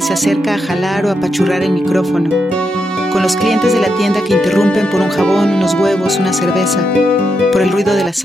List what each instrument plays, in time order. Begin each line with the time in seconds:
Already playing: nylon-string guitar E3 C#4, bandoneon E4
0.22 nylon-string guitar E3 C#4 D4
0.70 nylon-string guitar D3 F#4
0.93 nylon-string guitar F#3
1.16 nylon-string guitar D4
1.38 nylon-string guitar F#3 G4
1.61 nylon-string guitar D4 A4
1.85 nylon-string guitar F#3
2.08 nylon-string guitar D4
2.31 nylon-string guitar F#3 B4
2.51 nylon-string guitar D4 C#5, bandoneon F#4
2.74 nylon-string guitar F#3
2.97 nylon-string guitar D4 D5
3.20 nylon-string guitar F#3
3.40 nylon-string guitar D4 C#5
3.64 nylon-string guitar F#3 B4
3.86 nylon-string guitar D4 A4
4.09 nylon-string guitar F#3
4.30 nylon-string guitar D3 B4, bandoneon D4
4.52 nylon-string guitar G3
4.74 nylon-string guitar E4
4.96 nylon-string guitar G3 A4
5.18 nylon-string guitar D4 G4, bandoneon E4
5.40 nylon-string guitar G3
5.63 nylon-string guitar E4
5.86 nylon-string guitar G3
6.06 nylon-string guitar D3 G4, bandoneon B3
6.28 nylon-string guitar D4
6.50 nylon-string guitar E4
6.73 nylon-string guitar G3
6.95 nylon-string guitar D4 B4
7.18 nylon-string guitar G3 C#5
7.39 nylon-string guitar E4 B4
7.63 nylon-string guitar G3 G4
7.85 nylon-string guitar C#3 A4, bandoneon C#4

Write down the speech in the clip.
se acerca a jalar o apachurrar el micrófono, con los clientes de la tienda que interrumpen por un jabón, unos huevos, una cerveza, por el ruido de las